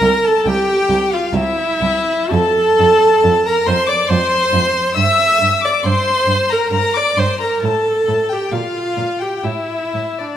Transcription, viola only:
Already playing: A#4
0.27 A4
0.48 G4
1.13 F4
1.34 E4
2.33 A4
3.47 A#4
3.68 C5
3.89 D5
4.10 C5
4.98 E5
5.65 D5
5.86 C5
6.52 A#4
6.73 A#4
6.97 D5
7.19 C5
7.43 A#4
7.64 A4
8.33 G4
8.53 F4
9.22 G4
9.44 E4
10.21 D4

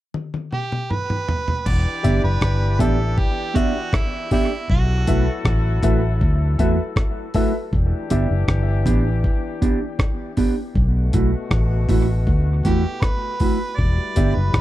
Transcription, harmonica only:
0.53 G4
0.91 B4
1.67 D5
2.24 B4
2.80 A4
3.18 G4
3.56 F#4
3.95 E4
4.33 E4
4.70 F#4
12.65 G4
13.02 B4
13.78 D5
14.35 B4

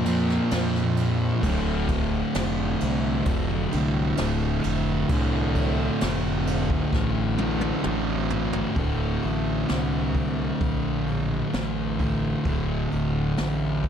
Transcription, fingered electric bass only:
Already playing: F2
0.52 F2
1.43 D1
2.35 F1
2.82 C2
3.26 F1
3.73 C2
4.19 D1
4.64 F1
5.09 C2
6.02 F1
6.93 A1
7.85 A1
8.76 D1
9.24 A1
9.70 C2
10.61 A#1
11.54 A1
12.45 D1
12.93 D1
13.39 A1

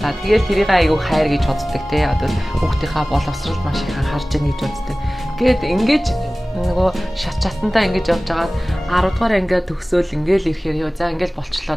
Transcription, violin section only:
Already playing: G#4 F#5 C#6
1.40 G#4 F5 C6
4.02 C#5 C#6
5.19 C5 C6
6.07 A#4 A#5
8.69 C#5 C#6

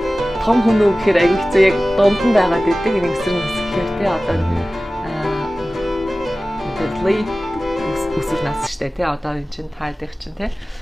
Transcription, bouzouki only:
0.00 G2 E3 C4 E4
0.17 A2 D3 A3 F4
0.51 A2 D3 A3 F4
0.68 A2 D3 A3 F4
1.01 A2 D3 A3 F4
1.19 G2 D3 B3 D4
1.52 G2 D3 B3 D4
1.68 G2 D3 B3 D4
2.02 G2 D3 B3 D4
2.19 G2 E3 C4 E4
2.53 G2 E3 C4 E4
2.70 G2 E3 C4 E4
3.03 G2 E3 C4 E4
3.20 A2 D3 A3 F4
3.54 A2 D3 A3 F4
3.72 A2 D3 A3 F4
4.05 A2 D3 A3 F4
4.23 A2 D3 A3 F4
4.56 A2 D3 A3 F4
4.73 A2 D3 A3 F4
5.07 A2 D3 A3 F4
5.22 G2 E3 B3 E4
5.56 G2 E3 B3 E4
5.73 G2 E3 B3 E4
6.07 G2 E3 B3 E4
6.25 A2 D3 A3 F4
6.58 A2 D3 A3 F4
6.76 A2 D3 A3 F4
7.09 A2 D3 A3 F4
7.26 G2 E3 C4 E4
7.59 G2 E3 C4 E4
7.77 G2 E3 C4 E4
8.10 G2 E3 C4 E4
8.27 A2 D3 A3 F4
8.61 A2 D3 A3

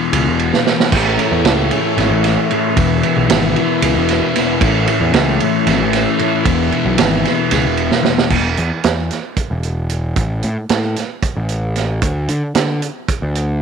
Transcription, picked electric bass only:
0.13 C#2
0.26 E1
0.92 A1
1.31 E2
1.45 C#2
1.97 G#1
2.11 A1
2.77 E1
3.17 B1
3.29 G#1
3.82 C#2
3.96 E1
4.61 A1
5.00 E2
5.14 C#2
5.67 G#1
5.80 A1
6.46 E1
6.85 B1
6.99 G#1
7.52 C#2
7.65 E1
8.31 E1
8.58 E2
8.85 E2
9.51 E1
10.16 A1
10.44 A2
10.70 A2
11.36 A1
12.02 D2
12.29 D3
12.55 D3
13.22 D2

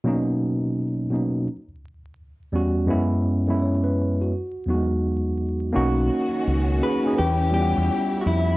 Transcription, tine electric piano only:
0.04 B2 F#3 A#3 C#4 D#4
1.10 B2 F#3 A#3 C#4
1.14 D#4
2.52 E2 G3 B3 C#4 F#4
2.86 F#2 G#3 B3 C#4
2.90 E4
3.46 F#2 G#3 B3 C#4 E4
3.62 C#5
3.84 B4
4.21 F#4
4.66 E2 F#3 B3 D#4 F#4
4.74 G#3
5.73 A#3 C#4 D#4 F#4
6.79 A#3 C#4 D#4 G#4
7.03 A#3 C#4 D#4 G#4
7.51 G3 B3 C#4 F4
7.61 F#5

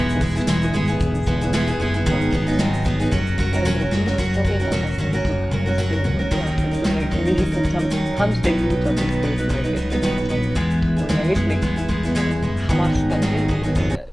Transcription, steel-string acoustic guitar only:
Already playing: E3 G#3 B3 E4 G#4
0.21 G#3 B3 E4 G#4
0.35 B3 E4 G#4
0.47 E3 G#3 B3 E4 G#4
0.74 G#3 B3 E4 G#4
0.88 B3 E4 G#4
1.26 G#3 B3 E4 G#4
1.41 B3 E4 G#4
1.53 E3 G#3 B3 E4 G#4
1.68 B3 E4 G#4
1.80 G#3 B3 E4 G#4
1.94 B3 E4 G#4
2.06 G#2 D#3 F#3 B3 D#4 G#4
2.32 F#3 B3 D#4 G#4
2.47 F#3 B3 D#4 G#4
2.59 G#2 D#3 F#3 B3 D#4 G#4
2.85 F#3 B3 D#4 G#4
3.00 F#3 B3 D#4 G#4
3.11 F#3 C#4 F#4 A#4
3.38 F#3 C#4 F#4 A#4
3.53 C#4 F#4 A#4
3.65 F#3 C#4 F#4 A#4
3.80 C#4 F#4 A#4
3.91 F#3 C#4 F#4 A#4
4.06 C#4 F#4 A#4
4.18 F#3 C#4 F#4 A#4
4.45 F#3 C#4 F#4 A#4
4.60 C#4 F#4 A#4
4.72 F#3 C#4 F#4 A#4
4.98 F#3 C#4 F#4 A#4
5.13 C#4 F#4 A#4
5.51 F#3 C#4 F#4 A#4
5.66 C#4 F#4 A#4
5.78 F#3 C#4 F#4 A#4
5.93 C#4 F#4 A#4
6.04 F#3 C#4 F#4 A#4
6.19 C#4 F#4 A#4
6.31 D#3 F#3 C#4 D#4 A#4
6.71 C#4 D#4 A#4
6.84 D#3 F#3 C#4 D#4 A#4
7.11 F#3 C#4 D#4 A#4
7.25 C#4 D#4 A#4
7.38 F#3 C#4 D#4 A#4
7.52 C#4 D#4 A#4
7.64 F#3 C#4 D#4 A#4
7.79 C#4 D#4 A#4
7.91 D#3 F#3 C#4 D#4 A#4
8.16 F#3 C#4 D#4 A#4
8.44 B2 D#3 F#3 B3 D#4 B4
8.84 F#3 B3 D#4 B4
8.97 B2 D#3 F#3 B3 D#4 B4
9.23 F#3 B3 D#4 B4
9.38 F#3 B3 D#4 B4
9.49 F#3 B3 D#4 B4
9.64 F#3 B3 D#4 B4
9.76 F#3 B3 D#4 B4
9.90 F#3 B3 D#4 B4
10.03 B2 D#3 F#3 B3 D#4 B4
10.17 F#3 B3 D#4 B4
10.29 F#3 B3 D#4 B4
10.55 E3 G#3 B3 E4 G#4
10.97 B3 E4 G#4
11.09 E3 G#3 B3 E4 G#4
11.35 G#3 B3 E4 G#4
11.50 B3 E4 G#4
11.62 G#3 B3 E4 G#4
11.76 B3 E4 G#4
11.88 G#3 B3 E4 G#4
12.03 B3 E4 G#4
12.15 E3 G#3 B3 E4 G#4
12.30 B3 E4 G#4
12.42 G#3 B3 E4 G#4
12.69 G#2 D#3 F#3 B3 D#4 G#4
13.10 F#3 B3 D#4 G#4
13.22 G#2 D#3 F#3 B3 D#4 G#4
13.48 F#3 B3 D#4 G#4
13.63 F#3 B3 D#4 G#4
13.75 F#3 B3 D#4 G#4
13.90 F#3 B3 D#4 G#4

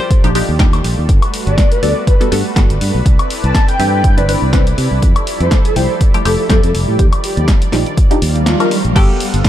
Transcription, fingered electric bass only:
0.24 A#1
0.49 D#2
0.84 A#1
0.98 D#2
1.09 G1
1.47 G1
1.83 D2
2.32 G2
2.56 G1
2.70 G1
2.81 G2
2.95 B1
3.06 C2
3.44 C2
3.79 G2
4.17 G1
4.42 C2
4.78 C3
4.91 C2
5.02 F2
5.40 F2
5.76 C2
6.25 F1
6.50 F2
6.63 F2
6.74 F1
6.88 A2
6.99 D#2
7.37 D#2
7.73 A#1
8.22 D#2
8.85 A#1
8.96 G1
9.34 G1

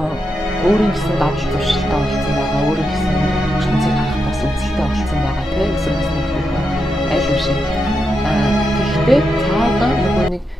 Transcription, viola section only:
0.06 E4 G#4
1.43 C#4
2.79 D#4 F#4
4.13 D#4
5.44 C#4 E4
6.76 G#4
8.09 E4 G#4

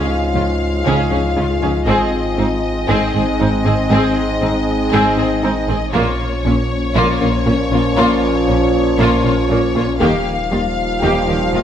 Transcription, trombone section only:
Already playing: G#2 G#3
1.87 G#2 G#3
5.95 A#2 F3
10.01 A#2 F3

